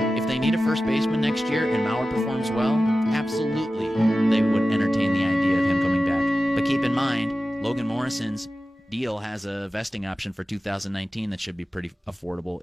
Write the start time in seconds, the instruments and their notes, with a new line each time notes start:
Already playing: steel-string acoustic guitar B3, cello E4
0.00 steel-string acoustic guitar A3
0.22 steel-string acoustic guitar E4
0.42 steel-string acoustic guitar A3, cello A3
0.65 steel-string acoustic guitar B3
0.84 steel-string acoustic guitar E4
1.08 steel-string acoustic guitar B3
1.28 cello B3, steel-string acoustic guitar E4
1.51 steel-string acoustic guitar A4
1.72 steel-string acoustic guitar B3
1.96 steel-string acoustic guitar E4
2.15 steel-string acoustic guitar A3, cello A3
2.41 steel-string acoustic guitar B3
2.60 steel-string acoustic guitar E4
2.86 steel-string acoustic guitar B3
3.05 steel-string acoustic guitar E4
3.32 steel-string acoustic guitar A4
3.52 steel-string acoustic guitar B3
3.78 steel-string acoustic guitar E4
3.95 steel-string acoustic guitar A2 E3
3.99 steel-string acoustic guitar A3, cello C#4
4.04 steel-string acoustic guitar C#4 E4
4.08 steel-string acoustic guitar A4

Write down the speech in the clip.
If they need a first baseman next year and Mauer performs well, absolutely they would entertain the idea of him coming back. But keep in mind, Logan Morrison's deal has a vesting option for 2019 that should be pretty affordable.